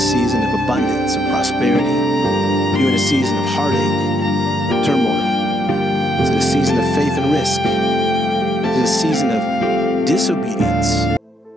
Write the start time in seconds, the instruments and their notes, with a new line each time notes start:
Already playing: grand piano C2 G2 C4 D4 G4, clean electric guitar C3 G3 C4 D4 G4, ambient pad G3 D4 C5 D5, violin A5
0.30 violin A5
0.75 clean electric guitar G3 C4 D4 G4, grand piano C4 D4 A4
0.80 violin G5
1.26 clean electric guitar C4 D4 G4
1.74 clean electric guitar C3 G3 C4 D4 G4, grand piano A3 C4 D4, violin A#5
2.23 grand piano G2 D3 A#3 F4 G4, clean electric guitar F3 A#3 D4 G4, ambient pad A#4 F5
2.72 clean electric guitar G2 D3 F3 A#3 D4 G4, violin C6
3.22 clean electric guitar F3 A#3 D4 G4, violin A#5
3.71 clean electric guitar G2 D3 F3 A#3 D4 G4, grand piano A#3 F4 G4
4.21 violin A#5
4.69 clean electric guitar F3 A#3 D4 G4, grand piano A#3 F4 G4, violin G5
5.19 clean electric guitar F3 A#3 D4 G4
5.67 clean electric guitar G2 D3 F3 A#3 D4 G4, grand piano A#3 F4 G4, violin G5
6.17 grand piano F2 C3 A3 F4 G4, clean electric guitar A3 C4 G4, ambient pad C4 A4
6.67 clean electric guitar F3 A3 C4 G4, violin A5
7.10 violin A5
7.15 clean electric guitar A3 C4 G4, violin G5
7.64 clean electric guitar F3 A3 C4 G4, grand piano A3 F4 G4
8.63 clean electric guitar F3 A3 C4 G4, grand piano A3 F4 A4, violin A5
9.12 clean electric guitar A3 C4 G4, violin F5
9.60 clean electric guitar F3 A3 C4 G4, grand piano A3 F4 G4
10.11 clean electric guitar A3 C4 G4
10.59 grand piano D2 A2 D4 F4, ambient pad D3 D4 D5, clean electric guitar D3 F3 A3 D4, violin F5
11.10 clean electric guitar A3 D4